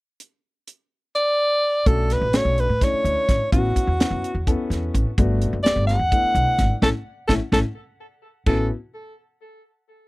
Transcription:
0.20 closed hi-hat
0.68 closed hi-hat
1.15 alto saxophone D5, closed hi-hat
1.86 upright bass B1, grand piano A3 C#4 D4 F#4, alto saxophone A4, kick, closed hi-hat
2.10 alto saxophone B4, snare, closed hi-hat
2.21 upright bass A1
2.33 grand piano A3 C#4 D4 F#4, alto saxophone C#5, snare, closed hi-hat
2.45 upright bass B1
2.58 alto saxophone B4, closed hi-hat
2.69 upright bass A2
2.81 grand piano A3 C#4 D4 E4, alto saxophone C#5, kick, snare, closed hi-hat
2.93 muted upright bass stroke
3.04 upright bass D2, closed hi-hat
3.29 upright bass A1, kick, snare, closed hi-hat
3.52 upright bass A1, grand piano B3 C#4 E4 F#4, alto saxophone F#4, kick, closed hi-hat
3.76 muted upright bass stroke, kick, closed hi-hat
3.87 upright bass E2
3.99 grand piano B3 C#4 E4 F#4, snare, closed hi-hat
4.11 upright bass F#2
4.24 closed hi-hat
4.34 upright bass E2
4.47 grand piano B3 C#4 E4 A4, kick, closed hi-hat
4.70 upright bass E2, snare, closed hi-hat
4.94 upright bass A1, kick, closed hi-hat
5.18 upright bass G1, grand piano A3 B3 D4 F#4, kick, closed hi-hat
5.42 closed hi-hat
5.53 upright bass F#1
5.63 grand piano A3 B3 D4 G4, alto saxophone D5, snare, closed hi-hat
5.76 upright bass G1
5.87 alto saxophone F#5, snare, closed hi-hat
5.99 upright bass E2
6.12 grand piano A3 B3 D4 E4, kick, closed hi-hat
6.24 muted upright bass stroke
6.35 upright bass B1, closed hi-hat
6.58 upright bass G#1, kick, snare, closed hi-hat
6.82 upright bass A1, grand piano A3 C#4 E4, alto saxophone A4, kick, snare
7.27 upright bass A1, grand piano A3 C#4 E4, alto saxophone A4, kick, snare
7.52 upright bass A1, grand piano A3 C#4 E4, alto saxophone A4, kick, snare
8.46 upright bass A1, grand piano B3 C#4 E4 F#4, alto saxophone A4, kick, crash

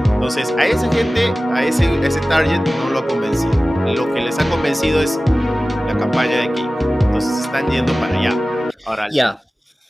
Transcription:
Already playing: analog polysynth B3 D#4 F#4 A#4
0.05 fretless electric bass G#2, kick, closed hi-hat
0.49 closed hi-hat
0.72 fretless electric bass D#2
0.92 snare, closed hi-hat
1.16 fretless electric bass F#2
1.36 closed hi-hat
1.77 fretless electric bass F#1, analog polysynth C#4 E4 G#4 A#4, kick, closed hi-hat
2.22 closed hi-hat
2.46 fretless electric bass F#2
2.66 snare, closed hi-hat
3.10 closed hi-hat
3.33 fretless electric bass A#1, closed hi-hat
3.53 fretless electric bass E2, kick, closed hi-hat
3.75 fretless electric bass F#2
3.96 closed hi-hat
4.19 muted fretless electric bass stroke
4.40 fretless electric bass E1, snare, closed hi-hat
4.83 fretless electric bass F#1, closed hi-hat
5.25 fretless electric bass G#1, analog polysynth B3 D#4 F#4 A#4, kick, closed hi-hat
5.70 closed hi-hat
5.93 fretless electric bass G#2
6.13 snare, closed hi-hat
6.57 closed hi-hat
6.80 fretless electric bass C#2, closed hi-hat
7.00 fretless electric bass G#2, kick, closed hi-hat
7.44 closed hi-hat
7.67 fretless electric bass D#2
7.88 snare, closed hi-hat
8.11 fretless electric bass F#2
8.31 closed hi-hat

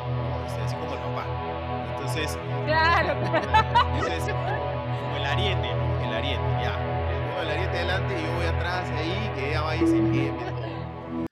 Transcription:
Already playing: synth drone E2 B2, synth bell E4, singing bowl B4
9.81 synth bell E4
10.71 synth drone E2 B2, cello section E3
11.06 cello section B3

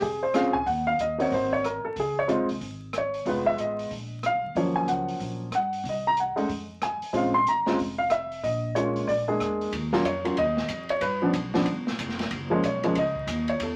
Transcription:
0.02 upright bass F1, grand piano G#4, kick, open hi-hat
0.23 grand piano C5
0.34 grand piano C4 C#4 F4 G#4 F5, cross-stick, snare, closed hi-hat
0.53 grand piano G#5, kick
0.66 upright bass D#2, grand piano F#5, kick, open hi-hat
0.87 grand piano F5
0.98 upright bass D#2, grand piano D#5, closed hi-hat
1.18 grand piano A#3 C4 D#4 F#4 C#5, open hi-hat
1.31 upright bass G#1, grand piano C5, kick, open hi-hat
1.53 grand piano C#5
1.64 grand piano A#4, cross-stick, closed hi-hat
1.84 grand piano A4, muted upright bass stroke
1.96 upright bass C#2, grand piano G#4, kick, open hi-hat
2.19 grand piano C#5
2.28 grand piano G#3 C4 D#4 F4, closed hi-hat
2.40 upright bass F2
2.49 upright bass C2, open hi-hat
2.61 upright bass G#1, kick, open hi-hat
2.93 cross-stick, closed hi-hat
2.98 grand piano C#5
3.14 open hi-hat
3.25 upright bass F1, grand piano G#3 B3 D#4 F4 B4, kick, open hi-hat
3.46 grand piano E5
3.58 upright bass A1, grand piano D#5, closed hi-hat
3.79 open hi-hat
3.91 upright bass A#1, kick, open hi-hat
4.23 grand piano F5, cross-stick, closed hi-hat
4.33 upright bass B1
4.44 upright bass D2
4.55 upright bass D#2, grand piano F3 F#3 A#3 C#4 C#5, kick, open hi-hat
4.76 grand piano G#5
4.86 upright bass C#2, grand piano F#5, closed hi-hat
5.08 open hi-hat
5.19 upright bass A#1, kick, open hi-hat
5.51 upright bass G2, cross-stick, closed hi-hat
5.55 grand piano F#5
5.73 open hi-hat
5.84 upright bass C2, kick, open hi-hat
5.89 grand piano D#5
6.07 grand piano A#5
6.17 grand piano F#5, closed hi-hat
6.36 grand piano G#3 A3 C#4 D#4, muted upright bass stroke, open hi-hat
6.48 upright bass F2, kick, open hi-hat
6.82 grand piano G#5, cross-stick, closed hi-hat
7.00 muted upright bass stroke, open hi-hat
7.13 upright bass A#1, grand piano G#3 C4 C#4 F4, kick, open hi-hat
7.17 grand piano F5
7.34 grand piano C6
7.45 upright bass G#1, grand piano A#5, closed hi-hat
7.66 grand piano G#3 C4 C#4 F4, snare
7.78 upright bass F1, kick, open hi-hat
7.98 grand piano F5
8.10 grand piano E5, cross-stick, closed hi-hat
8.32 open hi-hat
8.43 upright bass A#1, grand piano D#5, kick, open hi-hat
8.75 grand piano G#3 A#3 C#4 F4 C#5, closed hi-hat
8.96 open hi-hat
9.07 upright bass A#1, grand piano D5, kick, open hi-hat
9.28 grand piano G#3 A#3 D4 G#4
9.40 upright bass E2, cross-stick, closed hi-hat
9.61 open hi-hat
9.72 upright bass D#2, kick, ride
9.93 grand piano F#3 A#3 C#4 F4, snare
10.04 upright bass F2, grand piano C#5, kick, hi-hat pedal, ride
10.24 grand piano F#3 A#3 C#4 F4, ride
10.37 upright bass D#2, grand piano D#5, kick, ride
10.57 snare
10.68 upright bass F2, kick, hi-hat pedal, ride
10.89 grand piano C#5, ride
11.01 upright bass G2, grand piano B4, kick, ride
11.22 grand piano F3 B3 C#4 D4
11.33 upright bass B1, kick, hi-hat pedal, ride
11.54 grand piano F3 B3 C#4 D4, snare
11.66 upright bass G1, kick, ride
11.87 snare
11.98 upright bass F1, kick, hi-hat pedal, ride
12.09 snare
12.19 snare, ride
12.31 upright bass F#1, kick, ride
12.50 grand piano F3 G#3 A#3 C#4
12.63 upright bass B1, grand piano C#5, kick, hi-hat pedal, ride
12.83 grand piano F3 G#3 A#3 C#4, ride
12.95 upright bass C#2, grand piano D#5, kick, ride
13.15 kick
13.27 upright bass D#2, kick, hi-hat pedal, ride
13.48 grand piano C#5, ride
13.60 upright bass E2, grand piano A4, kick, ride

